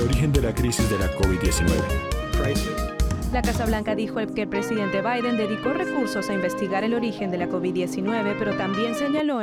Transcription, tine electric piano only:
3.88 C4 D#4 G4 C5
5.65 C4 D#4 G#4 C5
6.75 C6
6.97 G#5
7.19 F5
7.41 C4 D#4 G4 C5
8.51 C4 D#4 G4 D#5

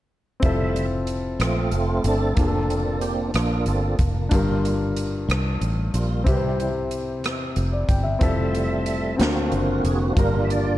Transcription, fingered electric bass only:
0.43 F1
1.39 A#1
1.72 F1
2.04 G1
2.37 F1
3.34 A#1
3.66 G1
3.99 F1
4.32 G1
5.28 C2
5.61 A1
5.94 A#1
6.26 C2
7.23 E2
7.56 F1
7.89 G1
8.21 F1
9.19 D2
9.52 F#1
9.84 F1
10.17 G1

